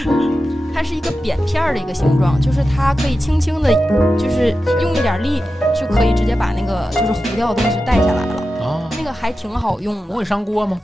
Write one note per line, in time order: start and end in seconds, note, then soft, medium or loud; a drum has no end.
0.04 1.31 D#2 medium
0.04 2.01 D#3 medium
0.04 2.00 A#3 medium
0.04 brush sweep soft
0.09 2.02 C#4 medium
0.09 2.03 F4 medium
1.03 1.67 A#4 soft
1.03 brush sweep soft
1.03 snare soft
1.03 hi-hat pedal soft
1.34 1.65 F2 medium
1.34 1.88 G#4 soft
1.67 1.98 C#2 medium
1.67 2.20 F#4 soft
1.99 3.27 C2 medium
1.99 3.97 D3 soft
1.99 3.96 A#3 soft
1.99 3.96 G4 soft
1.99 brush sweep soft
2.04 3.98 E4 soft
2.98 brush sweep soft
2.98 snare soft
2.98 hi-hat pedal medium
3.29 3.60 E2 medium
3.61 3.93 F#2 medium
3.61 snare soft
3.68 4.60 D#5 medium
3.90 5.88 G#3 medium
3.94 5.89 F2 medium
3.94 5.92 B3 medium
3.94 5.93 D#4 medium
3.94 brush sweep soft
4.01 5.95 F4 medium
4.66 4.95 B4 medium
4.95 5.61 C#5 medium
4.95 brush sweep soft
4.95 snare soft
4.95 hi-hat pedal soft
5.61 5.92 D#5 medium
5.89 7.56 A#1 medium
5.89 7.90 G#3 soft
5.89 7.91 A#3 soft
5.89 brush sweep soft
5.96 7.94 D4 soft
5.96 7.95 F4 medium
5.96 6.36 F5 medium
6.91 7.72 G#4 soft
6.91 hi-hat pedal medium
6.96 7.63 F5 medium
7.24 snare soft
7.44 7.95 A#4 soft
7.58 7.89 A#2 medium
7.58 snare medium
7.64 7.95 F5 medium
7.91 9.53 D#2 medium
7.91 9.62 A#2 soft
7.91 9.62 F#3 soft
7.91 9.62 C#4 soft
7.91 brush sweep soft
7.91 kick medium
7.91 snare soft
7.91 ride soft
7.96 9.62 F#4 medium
7.96 9.62 A#4 medium
7.96 9.62 D#5 medium
8.91 brush sweep soft
8.91 snare soft
8.91 hi-hat pedal soft
9.55 9.62 E2 medium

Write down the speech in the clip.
它是一个扁片儿的一个形状，就是它可以轻轻的，就是用一点力就可以直接把那个就是糊掉的东西就带下来了。哦，那个还挺好用的，不会伤锅吗？